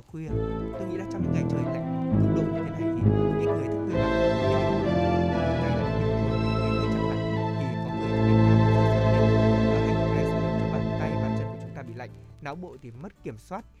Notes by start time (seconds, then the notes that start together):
0.29 A1 A2 A4
0.46 C4
0.61 E4
0.74 E4 C5 E5
0.91 E4
1.07 C4
1.21 E1 E2 E3 D4
1.37 C4
1.53 E4
1.67 C4 C5 E5
1.82 E4
1.97 C4
2.11 G#1 G#2 E4
2.27 B3
2.42 E4
2.56 B4 E5
2.73 E4
2.79 E4
2.88 B3
3.02 G#1 G#2 G#4
3.18 B3
3.33 E4
3.48 B4 D5 E5
3.63 E4
3.79 B3
3.92 A1 A2 C5 E5 A5
4.09 A3
4.24 E4
4.38 G1 G2 G4 C5
4.54 E4
4.70 A3
4.80 G4
4.85 F1 F2 F4 D5 A5
5.01 A3
5.16 D4 D5
5.31 E1 E2 B4 D5 E5 G#5
5.49 G#3
5.66 E4 D5
5.81 A1 A2 A4 C5 E5 A5
5.99 A3
6.16 E4
6.32 C5 E6
6.50 E4
6.67 A3
6.84 E3 B5
7.02 A3
7.20 E4
7.38 C5 A5
7.55 E4
7.74 A3
7.91 A1 A2 A4 C5 E5 A5
7.99 A3
8.06 E4
8.13 C5
8.20 E5